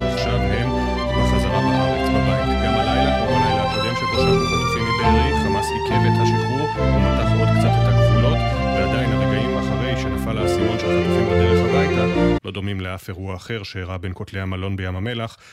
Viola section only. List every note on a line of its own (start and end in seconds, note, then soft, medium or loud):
0.00 0.62 B4 soft
0.63 1.50 D5 medium
1.51 2.40 C5 medium
2.40 2.84 E5 medium
2.83 3.27 D5 medium
3.27 4.15 C5 medium
4.15 4.57 G4 medium
4.58 5.01 A#4 medium
5.02 5.46 A4 soft
5.47 5.89 G4 medium
5.90 6.34 F4 soft
6.34 6.77 A4 soft
6.78 7.66 E5 medium
7.66 8.56 D5 medium
8.57 10.13 C5 soft
10.38 10.60 F3 soft
10.38 10.59 A4 soft
10.61 10.82 F3 soft
10.61 10.82 A4 soft
10.83 11.03 F3 soft
10.83 11.03 A4 soft
11.05 11.26 F3 soft
11.05 11.25 A4 soft
11.27 11.48 F3 soft
11.27 11.48 A4 soft
11.49 11.70 F3 soft
11.49 11.70 A4 soft
11.71 11.92 F3 soft
11.71 11.92 A4 soft
11.94 12.15 F3 soft
11.94 12.15 A4 soft
12.16 12.36 F3 soft
12.16 12.36 A#4 soft